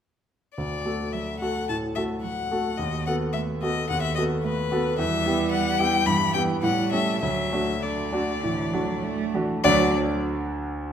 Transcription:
0.56 grand piano D2, violin D5
0.85 grand piano A3 F#4 A4
1.12 cello F#3, violin E5
1.40 grand piano A3 F#4 A4, violin F#5
1.69 grand piano A2, violin A5
1.95 grand piano A3 F#4 A4, violin E5
2.23 cello F#3, violin F#5
2.51 grand piano A3 F#4 A4
2.78 grand piano D#2, violin D#5
3.07 grand piano B3 F#4 A4, violin F#5
3.33 cello A3, violin E5
3.62 grand piano B3 F#4 A4, violin D#5
3.90 grand piano D#2, violin F#5
4.02 violin E5
4.15 grand piano B3 F#4 A4, violin D#5
4.44 cello A3, violin B4
4.72 grand piano B3 F#4 A4
4.98 grand piano E2, cello G3, violin E5
5.26 grand piano B3 E4 G4
5.51 violin F#5
5.79 grand piano B3 E4 G4, violin G5
6.06 grand piano G2, cello E3, violin B5
6.34 grand piano B3 E4 G4, violin G5
6.63 grand piano A2, cello G3, violin F#5
6.92 grand piano A3 C#4 G4, violin E5
7.22 grand piano D2, cello F#3, violin E5
7.53 grand piano A3 D4 F#4
7.82 cello D3, violin D5
8.12 grand piano A3 D4 F#4
8.43 grand piano A2, cello E3
8.73 cello F#3, grand piano A3 D4 F#4
9.04 cello A3
9.34 cello E3, grand piano A3 D4 F#4
9.64 grand piano D2 D3 A3 D4 F#4 D5, cello F#3, violin D5

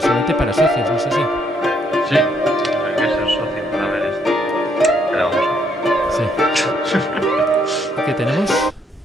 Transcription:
0.02 resonator guitar played with a steel bar D4 A#4, ukulele F4 G4 A#4 D5
0.32 ukulele F4 G4 D5
0.56 ukulele F4 G4 A#4 D5, resonator guitar played with a steel bar A#4 F5
0.85 ukulele F4 G4 D5
1.11 resonator guitar played with a steel bar F4 D5
1.61 ukulele F4 G4 A#4 D5, resonator guitar played with a steel bar F4 C5
1.92 resonator guitar played with a steel bar F4 D5, ukulele F4 G4 D5
2.13 ukulele D#4 G4 C5 D5, resonator guitar played with a steel bar G4 D#5
2.43 ukulele D#4 G4 D5, resonator guitar played with a steel bar F4 D5
2.66 ukulele D#4 G4 C5 D5
2.96 ukulele D#4 G4 D5, resonator guitar played with a steel bar D#4 C5
3.72 ukulele D#4 G4 C5 D5
4.01 ukulele D#4 G4 D5
4.25 resonator guitar played with a steel bar D4 A#4, ukulele F4 G#4 A#4 D5
4.54 ukulele F4 G#4 D5
4.76 ukulele F4 G#4 A#4 D5
4.80 resonator guitar played with a steel bar G#4 F5
5.08 ukulele F4 G#4 D5
5.22 resonator guitar played with a steel bar D#5
5.32 resonator guitar played with a steel bar F4 D5
5.82 ukulele F4 G#4 A#4 D5, resonator guitar played with a steel bar F4 C5
6.13 ukulele F4 G#4 D5
6.37 resonator guitar played with a steel bar D4 A#4, ukulele D#4 G4 A#4 D5
6.68 ukulele D#4 G4 D5
6.90 ukulele D#4 G4 A#4 D5
7.21 ukulele D#4 G4, resonator guitar played with a steel bar G4 D#5
7.96 ukulele D#4 G4 A#4 D5
8.26 ukulele D#4 G4 D5
8.48 ukulele D#4 G4 G#4 C5, resonator guitar played with a steel bar D#4 C5

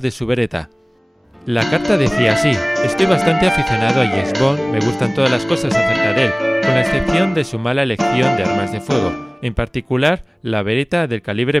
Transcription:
1.60 upright bass D2, nylon-string guitar D3 A3 D4 F4, high conga, high timbale, maracas
1.84 cuban tres D5, high conga, high timbale, maracas
2.06 cuban tres F4, flute A4 E5, high conga, maracas
2.29 upright bass A1, nylon-string guitar A3 D4 F4, cuban tres A4, high conga, high timbale, maracas
2.53 flute F4 D5, muted nylon-string guitar stroke, high conga, high timbale, maracas
2.76 nylon-string guitar A3 D4 F4, cuban tres D4, high conga, maracas
2.92 flute A#4 G5
2.97 upright bass G1, nylon-string guitar D3 A3 D4 F4, flute A4 F5, high conga, high timbale, low timbale, maracas
3.21 cuban tres G4, high conga, high timbale, maracas
3.43 nylon-string guitar D3 G3 A#3 D4, cuban tres D4, flute A#4 G5, maracas
3.66 flute A#4 G5, cuban tres A5, high conga, high timbale, maracas
3.89 high conga, high timbale, maracas
4.12 upright bass G2, nylon-string guitar G3 A#3 D4 A4, cuban tres D4, high conga, maracas
4.35 muted nylon-string guitar stroke, high conga, high timbale, maracas
4.57 nylon-string guitar G3 A#3 D4 A4, cuban tres G4, high conga
4.80 upright bass A2, nylon-string guitar G3 D4 A4, high conga, high timbale, maracas
5.03 cuban tres A4, high conga, maracas
5.25 nylon-string guitar E3 A3 C#4 E4, high conga, high timbale, maracas
5.49 cuban tres C#5, high conga, high timbale
5.71 cuban tres E4, flute A4 E5, high conga, maracas
5.93 upright bass A2, nylon-string guitar A3 C#4 E4, cuban tres A4, high conga, high timbale, maracas
6.16 flute A4 D5, muted nylon-string guitar stroke, high conga, high timbale, maracas
6.40 nylon-string guitar A3 C#4 E4, cuban tres C#4, high conga
6.61 upright bass D2, nylon-string guitar E3 A3 C#4 E4, flute A4 E5, high conga, high timbale, maracas
6.83 flute F4 D5, cuban tres F4, high conga, high timbale, maracas
7.08 upright bass D2, nylon-string guitar A3 D4 F4, cuban tres D4 F4 A4, flute A4 F5, high conga, high timbale, maracas
7.99 upright bass D2, nylon-string guitar A3 D4 F4, cuban tres D4 F4 A4, flute A4 F5, high conga, high timbale, maracas
8.22 upright bass D2, nylon-string guitar A3 D4 F4, cuban tres D4 F4 A4, flute A4 F5, high conga, high timbale, maracas
8.45 upright bass D2, nylon-string guitar A3 D4 F4, cuban tres D4 F4 A4, flute A4 F5, high conga, high timbale, maracas
8.90 upright bass D2, nylon-string guitar D3 A3 D4 F4, cuban tres D4 A4 D5, low conga, low timbale, maracas

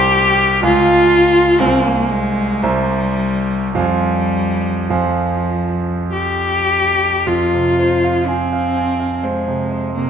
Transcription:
Already playing: grand piano C2 C5 G5 C6, cello G4
0.63 grand piano C#2 F5 G#5, cello F4
1.60 grand piano C2 C5 F5 G#5, cello C4
1.86 cello A#3
2.09 cello G#3
2.62 grand piano C2 C5 E5 A#5, cello G3
3.75 grand piano F2 C5 F5 G#5, cello G3
4.90 grand piano F2 C5 F5 G#5, cello F3
6.13 cello G4
7.27 grand piano F2, cello F4
7.54 grand piano C3
7.79 grand piano C5
8.04 grand piano F5
8.27 cello C4, grand piano G#5
8.53 grand piano F5
8.77 grand piano G#5
9.00 grand piano F5
9.23 cello G#3, grand piano C5
9.48 grand piano C3
9.72 grand piano C5
9.95 grand piano C3, cello A#3

